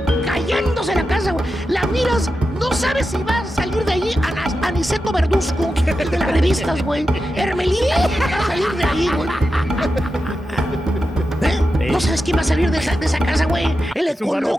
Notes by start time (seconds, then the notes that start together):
0.07 A#4, bombo rim, bombo low, cowbell, djembe slap, djembe tone, low conga, djembe bass
0.22 high conga
0.36 cowbell, djembe tone, high conga
0.52 G#4, bombo rim, djembe slap, djembe tone
0.66 bombo low, cowbell, djembe slap, djembe tone, low conga
0.81 bombo rim, cowbell
0.95 bombo rim, djembe slap, djembe tone, high conga, djembe bass
1.09 cowbell, djembe tone, high conga
1.24 bombo rim, bombo low, djembe slap, high conga, low conga
1.39 bombo rim, cowbell, djembe slap, high conga, djembe tone
1.53 cowbell, high conga
1.69 bombo rim, djembe slap, high conga
1.83 bombo rim, bombo low, cowbell, djembe slap, djembe tone, low conga, djembe bass
1.90 djembe tone
1.97 djembe tone
2.05 djembe slap
2.12 bombo rim, cowbell, djembe tone, high conga
2.20 djembe tone
2.27 bombo rim, djembe slap, djembe tone
2.41 bombo rim, bombo low, cowbell, djembe slap, high conga, low conga
2.56 cowbell, high conga
2.71 bombo rim, djembe slap, djembe tone, high conga, djembe bass
2.86 cowbell
3.00 bombo low, djembe slap, djembe tone, low conga
3.14 bombo rim, cowbell, djembe slap, djembe tone
3.29 cowbell, djembe slap, high conga
3.58 bombo rim, bombo low, cowbell, djembe slap, djembe tone, djembe bass, low conga
3.73 djembe slap
3.87 bombo rim, cowbell, djembe slap, high conga
4.02 bombo rim, djembe slap, djembe tone
4.16 bombo rim, bombo low, cowbell, djembe slap, djembe tone, low conga
4.31 cowbell, djembe slap, high conga
4.46 bombo rim, djembe slap, high conga, djembe tone, djembe bass
4.62 cowbell
4.75 bombo low, djembe slap, low conga
4.90 bombo rim, cowbell, djembe slap, djembe tone
5.05 cowbell, djembe slap, high conga
5.18 bombo rim, djembe bass
5.33 bombo rim, bombo low, cowbell, djembe slap, djembe tone, low conga, djembe bass
5.49 djembe slap
5.62 bombo rim, cowbell, djembe slap, high conga
5.77 bombo rim, djembe slap, djembe tone, djembe bass
5.91 bombo rim, bombo low, cowbell, djembe slap, high conga, low conga
6.06 cowbell, djembe slap, high conga
6.21 bombo rim, djembe slap, high conga, djembe tone, djembe bass
6.35 cowbell, djembe bass
6.50 bombo low, djembe slap, low conga
6.64 bombo rim, cowbell, djembe slap, djembe tone
6.79 djembe slap, high conga
6.94 bombo rim
7.08 bombo rim, bombo low, cowbell, djembe slap, djembe tone, djembe bass, low conga
7.23 djembe slap
7.37 high conga
7.53 bombo rim, djembe slap, djembe tone
7.67 bombo low, cowbell
7.81 bombo rim, cowbell, djembe tone
7.96 bombo rim, djembe slap, high conga, djembe tone, djembe bass
8.03 djembe tone
8.11 cowbell, djembe bass, low conga
8.18 djembe tone
8.26 bombo low, low conga, djembe bass
8.40 bombo rim, cowbell, low conga, djembe bass
8.54 bombo rim, djembe slap, high conga
8.68 djembe slap, high conga
8.83 bombo rim, bombo low, cowbell, djembe slap, djembe tone, low conga, djembe bass
9.12 bombo rim, cowbell, djembe tone, high conga
9.27 bombo rim, djembe slap, djembe tone
9.41 bombo rim, bombo low, cowbell, djembe slap, djembe tone, high conga, low conga
9.55 cowbell, djembe tone, high conga
9.70 bombo rim, djembe slap, high conga, djembe tone, djembe bass
9.85 cowbell, djembe tone
9.98 bombo low, djembe slap, low conga
10.14 bombo rim, cowbell, djembe slap, djembe tone
10.28 cowbell, high conga
10.44 bombo rim
10.58 bombo rim, bombo low, cowbell, djembe slap, djembe tone, low conga, djembe bass
10.87 bombo rim, cowbell, high conga, djembe tone
11.01 bombo rim, djembe slap, djembe tone
11.16 bombo rim, bombo low, cowbell, djembe slap, djembe tone, high conga, low conga
11.31 cowbell, djembe slap, high conga
11.46 bombo rim, djembe slap, djembe tone, high conga, djembe bass
11.61 cowbell, djembe bass
11.74 bombo low, djembe slap, djembe tone, low conga
11.89 bombo rim, cowbell, djembe slap, djembe tone
12.03 cowbell, djembe slap, djembe tone, high conga
12.18 bombo rim, djembe slap
12.32 bombo rim, bombo low, cowbell, djembe slap, djembe tone, djembe bass, low conga
12.47 djembe bass
12.62 bombo rim, cowbell, djembe tone, high conga
12.77 bombo rim, djembe slap, djembe tone
12.91 bombo rim, bombo low, cowbell, djembe slap, djembe tone, high conga, low conga
13.06 cowbell, djembe slap, high conga
13.20 bombo rim, djembe slap, djembe tone, high conga, djembe bass
13.35 cowbell, djembe bass
13.50 bombo low, djembe slap, djembe tone, low conga
13.64 bombo rim, cowbell, djembe slap, djembe tone
13.79 cowbell, djembe slap, djembe tone, high conga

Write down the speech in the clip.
Cayéndose la casa, güey. La miras, no sabes si va a salir de ahí Ana- Aniceto Verduzco, el de las revistas, güey. Hermelina va a salir de ahí, güey. ¿Eh? Sí. No sabes quién va a salir de esa, de esa casa, güey. El ecoloco.